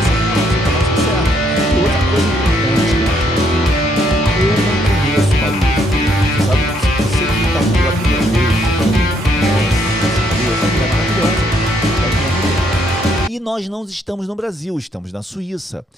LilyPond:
<<
  \new Staff \with { instrumentName = "Distorted electric guitar" } { \clef bass \time 4/4 \key a \minor \tempo 4 = 199 <a, e a>2 <e, b, e>2 | <d a d'>2 <f, c f>2 | <a, e a>2 <e, b, e>2 | <d a d'>2 <a, e a>2 |
g,8 d8 g,8 d8 r8 c8 g,8 d8 | g,8 d8 g,8 d8 r8 c8 g,8 d8 | a,8 e8 a,8 f8 r8 d8 a,8 f8 | a,8 e8 a,8 f8 r8 d8 g,8 a,8 |
<a, e a>8 <a, e a>8 <a, e a>8 <a, e a>8 <a, e a>8 <a, e a>8 <a, e a>8 <a, e a>8 | <a, e a>8 <a, e a>8 <a, e a>8 <a, e a>8 <a, e a>8 <a, e a>8 <a, e a>8 <a, e a>8 | <f, c f>8 <f, c f>8 <f, c f>8 <f, c f>8 <f, c f>8 <f, c f>8 <f, c f>8 <f, c f>8 | }
  \new Staff \with { instrumentName = "Picked electric bass" } { \clef bass \time 4/4 \key a \minor a,,8 a,,8 a,,8 a,,8 e,,8 e,,8 e,,8 b,,8 | d,8 d,8 d,8 e,8 f,,8 f,,8 f,,8 c,8 | a,,8 a,,8 a,,8 dis,8 e,,8 e,,8 e,,8 e,8 | d,8 d,8 d,8 d,8 a,,8 a,,8 a,,8 fis,,8 |
g,,8 d,8 g,,8 d,8 r8 c,8 g,,8 d,8 | g,,8 d,8 g,,8 d,8 r8 c,8 g,,8 d,8 | a,,8 e,8 a,,8 f,8 r8 d,8 a,,8 f,8 | a,,8 e,8 a,,8 f,8 r8 d,8 g,,8 a,,8 |
a,,8 a,,8 a,,8 a,,8 a,,4 a,,8 a,,8 | a,,8 a,,8 a,,8 a,,8 a,,8 a,,8 a,,8 a,,8 | f,,8 f,,8 f,,8 f,,8 f,,4 f,,8 f,,8 | }
  \new DrumStaff \with { instrumentName = "Drums" } \drummode { \time 4/4 <cymc bd>4 <cymc sn>8 bd8 <cymc bd>8 bd8 <cymc sn>4 | <cymc bd>4 <cymc sn>8 bd8 <cymc bd>8 bd8 <cymc sn>4 | <cymc bd>4 <cymc sn>8 bd8 <cymc bd>8 bd8 <cymc sn>4 | <cymc bd>4 <cymc sn>8 bd8 <cymc bd>8 bd8 <cymc sn>4 |
<hho bd>4 <hho sn>8 bd8 hho8 bd8 <hho sn>8 bd8 | <hho bd>8 bd8 <hho sn>8 bd8 hho8 bd8 <hho sn>8 bd8 | <hho bd>8 bd8 <hho sn>8 bd8 hho8 bd8 <hho sn>8 bd8 | <hho bd>8 bd8 <hho sn>8 bd8 hho8 bd8 <hho sn>8 sn8 |
<cymc bd>8 cymc8 <cymc sn>8 <cymc bd>8 <cymc bd>8 cymc8 <cymc sn>8 <cymc bd>8 | <cymc bd>8 cymc8 <cymc sn>8 <cymc bd>8 <cymc bd>8 cymc8 <cymc sn>8 <cymc bd>8 | <cymc bd>8 cymc8 <cymc sn>8 <cymc bd>8 <cymc bd>8 cymc8 <cymc sn>8 <cymc bd>8 | }
>>